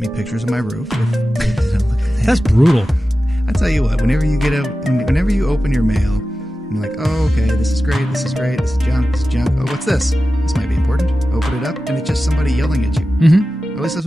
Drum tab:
CC |----------------|----------------|----------------|----------------|
HH |x---x-x-x-x-x---|x---x-x-x-x-x---|x---x-x-x-x-x---|x---x-x---------|
CP |--------x-------|--------x-------|--------x-------|----------------|
SD |----------------|----------------|----------------|----------------|
BD |--------------o-|------o---o-----|o-------------o-|------o---------|

CC |x---------------|----------------|----------------|----------------|
HH |x---x-x-x-x-x---|x---x-x-x-x-x---|x---x-x-x-x-x---|x---x-x---------|
CP |--------x-------|--------x-------|--------x-------|----------------|
SD |-----------r----|---r-------r----|-----------r----|---r------------|
BD |o-------------o-|------o---o-----|o-------------o-|------o---------|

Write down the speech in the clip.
me pictures of my roof with, you know, That's brutal. I tell you what, whenever you get a, whenever you open your mail, and you're like, oh, okay, this is great, this is great, this is junk, this is junk. Oh, what's this? This might be important. Open it up, and it's just somebody yelling at you. Mm-hmm. At least that's